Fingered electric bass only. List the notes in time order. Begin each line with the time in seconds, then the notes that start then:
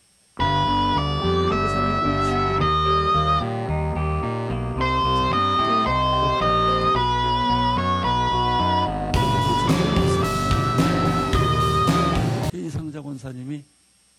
0.39 G1
0.67 G1
0.95 D2
1.23 F2
1.51 G1
2.05 G1
2.60 D#2
3.14 D#2
3.40 A#2
3.68 D#2
3.95 D#2
4.23 A#2
4.50 B1
4.76 C2
5.03 C2
5.31 G2
5.59 A2
5.86 C2
6.40 A#1
6.94 B1
7.49 B1
7.76 F#2
8.04 B1
8.31 B1
8.60 F#2
8.87 G#1
9.14 G1
9.43 G1
9.70 D2
9.96 F2
10.24 G1
10.80 G1
11.33 D#2
11.89 D#2
12.16 A#2
12.44 D#2